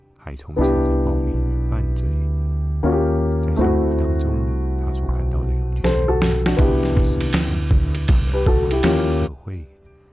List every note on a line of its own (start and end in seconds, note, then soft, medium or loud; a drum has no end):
0.56 1.30 C2 medium
0.56 2.79 B3 medium
0.56 2.79 D4 medium
0.56 2.80 E4 medium
0.61 2.81 G4 medium
1.34 2.09 B1 medium
2.09 2.80 D2 medium
2.83 3.55 D#2 medium
2.83 3.58 A#3 medium
2.83 3.59 C#4 medium
2.83 3.59 F4 medium
2.83 2.93 F#4 medium
2.92 3.63 G4 medium
3.56 4.34 D2 loud
3.56 6.54 A3 medium
3.56 6.54 C4 medium
3.56 5.80 E4 medium
3.61 5.81 F#4 medium
4.34 5.05 C2 medium
5.08 5.80 B1 medium
5.83 6.55 B1 medium
5.83 6.07 A4 soft
5.83 6.07 C5 medium
5.83 snare medium
6.08 6.44 F#4 medium
6.08 6.44 A4 medium
6.22 snare medium
6.46 6.57 D4 soft
6.46 6.81 F#4 medium
6.46 snare medium
6.57 7.30 C2 loud
6.57 8.79 B3 medium
6.57 8.80 D4 medium
6.57 8.06 E4 medium
6.57 kick loud
6.57 ride medium
6.61 8.07 G4 medium
6.83 snare soft
6.96 kick medium
6.96 snare soft
7.21 ride medium
7.33 8.05 D2 medium
7.33 snare loud
7.33 hi-hat pedal medium
7.33 ride medium
7.71 kick medium
7.95 ride soft
8.08 8.80 C2 medium
8.08 kick medium
8.08 ride medium
8.33 8.46 G4 soft
8.33 8.46 B4 medium
8.46 8.70 F#4 medium
8.46 8.70 A4 medium
8.46 kick medium
8.71 9.07 E4 soft
8.71 8.84 G4 medium
8.71 ride medium
8.83 9.29 D#2 medium
8.83 9.29 A#3 medium
8.83 9.29 C#4 medium
8.83 9.29 F4 medium
8.83 9.29 G4 medium
8.83 snare medium
8.83 hi-hat pedal soft
8.83 ride medium